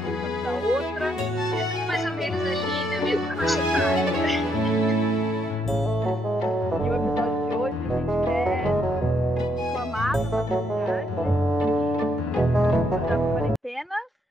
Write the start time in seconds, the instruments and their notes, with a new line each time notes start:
0.05 harp E2, viola section E3, cello section G#4, violin section B4
0.24 harp B3
0.43 violin section B3, harp E4
0.62 harp G#4, violin section G#4
0.80 harp E4, violin section E4
0.99 harp B3, violin section F#4
1.17 harp A2, viola section A3, cello section F#4, violin section C#5, triangle
1.36 harp A3, violin section A5
1.55 harp E4, violin section E4 A4 F#5
1.74 harp A4, violin section G#5
1.92 harp E4, cello section E4, violin section E4 A4 F#5
2.11 harp A3
2.21 violin section E5
2.29 harp F#2, viola section F#3, cello section F#4, violin section D5
2.48 harp A3
2.66 harp D4, violin section D4 A4, cello section A4
2.85 harp A4
3.03 violin section D4 A4, harp D4, cello section F#4
3.22 harp A3
3.40 harp E2, viola section E3, violin section E4 G#4 B4, cello section G#4
3.58 harp E4 G#4, violin section G#5
3.77 harp F#2, viola section F#3, violin section C#4 A4 E5, cello section C#4
3.95 harp C#4 A4, violin section F#5
4.06 violin section D5
4.14 harp E2, viola section E3, violin section D4 G#4 C#5, cello section E4
4.33 harp D4 G#4
4.44 violin section B4
4.52 harp A2, viola section A3, violin section C#4 E4 A4, cello section E4
4.72 harp A3
4.91 harp C#4
5.11 harp A4
5.30 harp C#4
5.49 harp A2 A3
5.54 harp A3
5.59 harp E4
5.63 harp A4
5.67 double bass section A1, cello section A2, bassoon C#3, triangle
5.86 bassoon A3
6.04 bassoon F#3, viola section A3, violin section A4 E5
6.24 bassoon G#3
6.42 bassoon F#3, viola section A3, violin section A4 E5
6.61 harp F#2
6.66 harp A3
6.70 bassoon E3, harp D4
6.75 harp A4
6.79 double bass section F#1, cello section F#2, bassoon D3
7.16 viola section A3, violin section A4 D5
7.52 viola section A3, violin section A4 D5
7.71 harp E2
7.76 harp B3
7.80 harp E4
7.85 harp G#4
7.89 double bass section E1, cello section E2, bassoon B2
8.08 bassoon G#3
8.26 bassoon E3, viola section B3, violin section G#4 E5
8.45 harp F#2, bassoon F#3
8.50 harp A3
8.54 harp C#4
8.59 harp A4
8.63 double bass section F#1, cello section F#2, bassoon G#3, viola section A3, violin section A4 C#5
8.82 harp E2, bassoon F#3
8.87 harp B3
8.92 harp E4
8.96 harp G#4
9.01 double bass section E1, cello section E2, bassoon B2
9.38 viola section B3, violin section G#4 B4
9.58 violin section G#5
9.76 viola section B3, violin section G#4 E5
9.95 harp A2, violin section F#5
10.00 harp A3
10.05 harp E4
10.09 harp A4
10.14 double bass section A1, cello section A2, bassoon C#3, triangle
10.32 bassoon A3
10.51 bassoon F#3, viola section A3, violin section A4 E5
10.69 bassoon G#3
10.88 bassoon F#3, viola section A3, violin section A4 E5
11.08 harp F#2
11.12 harp A3
11.17 bassoon E3, harp D4
11.21 bassoon D3, harp A4
11.26 double bass section F#1, cello section F#2
11.62 viola section A3, violin section A4 D5
11.99 viola section A3, violin section A4 D5
12.18 harp E2
12.23 harp B3
12.27 harp E4
12.31 harp G#4
12.36 double bass section E1, cello section E2, bassoon B2, viola section B3, violin section G#4 E5
12.54 harp F#2, bassoon G#3
12.59 harp A3
12.63 harp C#4
12.68 harp A4
12.72 double bass section F#1, cello section F#2, bassoon E3, viola section A3, violin section A4 C#5
12.91 harp E2, bassoon F#3
12.96 harp G#3
13.00 bassoon E3, harp D4
13.05 harp B4
13.10 double bass section E1, cello section E2, bassoon E3, viola section B3, violin section G#4 D5
13.30 harp A2
13.34 harp A3
13.39 bassoon D3, harp C#4
13.43 harp A4
13.47 double bass section A1, cello section A2, bassoon C#3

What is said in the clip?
nome da, da outra. É tudo mais ou menos ali na mesma faixa etária. E o episódio de hoje a gente quer reclamar da maternidade e da quarentena